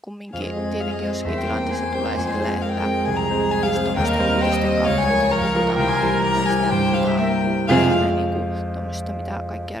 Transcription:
0.33 grand piano F2, cello G#3, violin G#4 F5, viola G#4
0.45 violin D#5
0.56 grand piano G#3 C4 C5
0.80 violin F5
0.91 violin D#5
1.02 grand piano G#3 C4 C5
1.25 grand piano E2, cello G3, violin A#4 E5, viola C5
1.38 violin G5
1.48 grand piano A#3 C4 C5
1.70 cello A#3, violin C5 G#5, viola C5
1.94 grand piano A#3 C4 C5, violin G5
2.16 grand piano F2, cello G#3, violin C5 G#5
2.27 violin G#5
2.39 grand piano G#3 C4 C5
2.62 viola G#4, violin A#4 F5
2.72 violin G5
2.84 grand piano G#3 C4 C5
3.05 grand piano C2, cello F3, violin G#4 G#5
3.16 violin A#5
3.30 grand piano G#3 C4 C5
3.51 violin G#5
3.63 violin F5
3.74 grand piano G#3 C4 C5
3.96 grand piano D#2, cello G3, viola A#4, violin D#5 G5
4.08 violin F5
4.19 grand piano G3 C4 C5
4.41 viola C5, violin G5
4.53 violin D#5
4.64 grand piano G3 C4 C5
4.85 grand piano C#2, cello G3, violin C#5 F5, viola C#5
4.98 violin G#5
5.09 grand piano F3 F4 A#4
5.31 cello F3, viola A#4, violin A#5
5.42 violin F5
5.55 grand piano F3 F4 A#4
5.76 grand piano C2, cello E3, violin C5 G5
5.89 violin G#5
6.01 grand piano G3 E4 C5
6.23 violin G4 A#5
6.46 grand piano G3 E4 C5, violin G#5
6.70 grand piano G2, cello G3, viola C5, violin G5
6.94 grand piano G3 E4 C5, violin F5
7.07 violin E5
7.18 cello A#3, violin A#4 G5, viola E5
7.44 grand piano G3 E4 C5
7.67 grand piano F2 F3 G#3 F4 C5 F5, cello C3, viola C4, violin G#4 F5

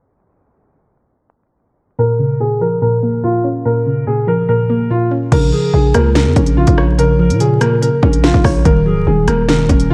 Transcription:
1.99 synth pluck A#2, grand piano A#4
2.19 synth pluck C#3
2.40 synth pluck A#2, grand piano G#4
2.61 synth pluck F3, grand piano A#4
2.82 synth pluck A#2, grand piano A#4
3.03 synth pluck A#3
3.24 synth pluck A#2, grand piano F4
3.44 synth pluck C#4
3.65 synth pluck A#2, grand piano A#4
3.86 synth pluck C#3
4.07 synth pluck A#2, grand piano G#4
4.27 synth pluck F3, grand piano A#4
4.49 synth pluck A#2, grand piano A#4
4.70 synth pluck A#3
4.90 synth pluck A#2, grand piano F4
5.11 synth pluck C#4
5.32 808-style bass A#1, synth pluck C#3, grand piano A#4, kick, closed hi-hat, crash
5.53 synth pluck F3, soft synth lead G#4
5.74 808-style bass A#1, synth pluck C#3, grand piano G#4
5.94 808-style bass C#2, synth pluck A#3, grand piano A#4, cross-stick, closed hi-hat
6.15 synth pluck C#3, grand piano A#4, snare, closed hi-hat
6.26 808-style bass F2
6.36 808-style bass A#1, synth pluck C#4, kick, closed hi-hat
6.46 closed hi-hat
6.57 synth pluck C#3, grand piano F4
6.67 808-style bass A#1, kick, closed hi-hat
6.78 synth pluck C#5, cross-stick
6.98 synth pluck C#3, grand piano A#4, closed hi-hat
7.19 synth pluck F3, soft synth lead A#4
7.30 808-style bass A#2, closed hi-hat
7.40 synth pluck C#3, grand piano G#4, closed hi-hat
7.61 synth pluck A#3, grand piano A#4, cross-stick, closed hi-hat
7.82 synth pluck C#3, grand piano A#4, closed hi-hat
8.03 808-style bass A#1, synth pluck C#4, kick
8.13 closed hi-hat
8.24 synth pluck C#3, grand piano F4, snare
8.34 808-style bass A#1, kick
8.44 808-style bass A#1, synth pluck C#5, kick, cross-stick, open hi-hat
8.65 808-style bass D#1, synth pluck D#3, grand piano A#4, kick, closed hi-hat
8.86 808-style bass C#1, synth pluck F#3, soft synth lead G#4
9.07 808-style bass D#1, synth pluck D#3, grand piano G#4
9.28 808-style bass D#1, synth pluck A#3, grand piano A#4, cross-stick, closed hi-hat
9.49 808-style bass F1, synth pluck D#3, grand piano A#4, snare, closed hi-hat
9.59 808-style bass D#1
9.69 808-style bass D#1, synth pluck C#4, kick, closed hi-hat
9.80 closed hi-hat
9.90 synth pluck D#3, grand piano F4

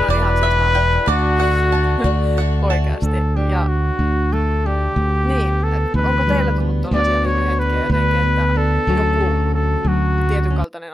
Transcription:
Already playing: trumpet B4, five-string banjo E5 G5
0.08 fingered electric bass E1, twelve-string acoustic guitar E2 B2 E3 G3 D4 E4, trumpet B4, five-string banjo D5
0.41 twelve-string acoustic guitar E3 G3 D4 E4, five-string banjo E5
0.74 twelve-string acoustic guitar E3 G3 D4 E4, five-string banjo G5
1.06 fingered electric bass D2, twelve-string acoustic guitar D3 A3 D4 F#4, trumpet F#4, five-string banjo D5
1.39 twelve-string acoustic guitar A3 D4 F#4, five-string banjo F#5
1.72 twelve-string acoustic guitar D3 A3 D4 F#4, five-string banjo A5
2.04 fingered electric bass D2, twelve-string acoustic guitar D3 A3 D4 F#4
2.37 twelve-string acoustic guitar D3 A3 D4 F#4, five-string banjo F#5
2.70 twelve-string acoustic guitar A3 D4 F#4, five-string banjo A5
3.02 fingered electric bass D2, steel-string acoustic guitar D2, trumpet A4
3.36 steel-string acoustic guitar D4, trumpet G4
3.68 trumpet F#4
3.99 fingered electric bass D2, steel-string acoustic guitar D3
4.32 steel-string acoustic guitar A3, trumpet A4
4.66 steel-string acoustic guitar D4, trumpet G4
4.96 fingered electric bass D2, steel-string acoustic guitar D2
5.29 steel-string acoustic guitar B3
5.64 trumpet A4
5.94 fingered electric bass D2, steel-string acoustic guitar E3, trumpet B4
6.27 steel-string acoustic guitar G3
6.60 steel-string acoustic guitar B3
6.91 steel-string acoustic guitar D2 D3 B3 D4 F#4, fingered electric bass D2, trumpet D5
7.25 steel-string acoustic guitar F#4, trumpet C#5
7.59 trumpet B4
7.90 fingered electric bass D2, steel-string acoustic guitar D3, trumpet B4
8.23 steel-string acoustic guitar B3
8.55 steel-string acoustic guitar D4, trumpet A4
8.87 steel-string acoustic guitar D2 F#3 A3 C#4 F#4, fingered electric bass D2
9.20 steel-string acoustic guitar F#4
9.54 trumpet A4
9.85 fingered electric bass D2, steel-string acoustic guitar F#3, trumpet F#4
10.18 steel-string acoustic guitar A3
10.50 steel-string acoustic guitar C#4

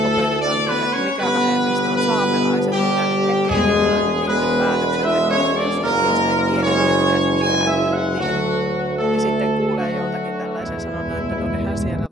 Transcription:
Already playing: tuba D2, trombone section A2 A3, french horn section A3, trumpet section A4
0.42 french horn section D4, trumpet section D5
0.68 french horn section B3, trumpet section B4
0.93 french horn section C#4, trumpet section C#5
1.19 tuba G1, trombone section B2 G3, french horn section B3, trumpet section B4
1.96 french horn section B3, trumpet section B4
2.72 french horn section G3, trumpet section G4
3.49 tuba E1, timpani E2, trombone section B2 G#3, french horn section G#3, trumpet section G#4
4.28 trombone section B2 G#3, french horn section B3, trumpet section B4
5.04 trombone section B2 G#3, french horn section E4, trumpet section E5
5.31 french horn section C#4, trumpet section C#5
5.57 french horn section D4, trumpet section D5
5.84 tuba F#1, trombone section A#2 G#3, french horn section A#3, trumpet section A#4
6.63 trombone section A#2 G#3, french horn section C#4, trumpet section C#5
7.41 trombone section A#2 G#3, french horn section G#4, trumpet section G#5
7.67 french horn section E4, trumpet section E5
7.93 french horn section F#4, trumpet section F#5
8.19 tuba D2, trombone section D3 A3, french horn section F#3, trumpet section F#4
8.98 trombone section D3 A3, french horn section A3, trumpet section A4
9.78 trombone section D3 A3, french horn section F#3, trumpet section F#4
10.59 tuba E2, timpani E2, trombone section B2 G#3, french horn section E3, trumpet section E4
10.68 timpani E2
10.77 timpani E2
10.84 timpani E2
10.92 timpani E2
11.00 timpani E2
11.07 timpani E2
11.15 timpani E2
11.23 timpani E2
11.31 timpani E2
11.39 timpani E2
11.46 timpani E2
11.54 timpani E2
11.61 timpani E2
11.69 timpani E2
11.77 timpani E2
11.85 timpani E2
11.93 timpani E2
12.00 timpani E2

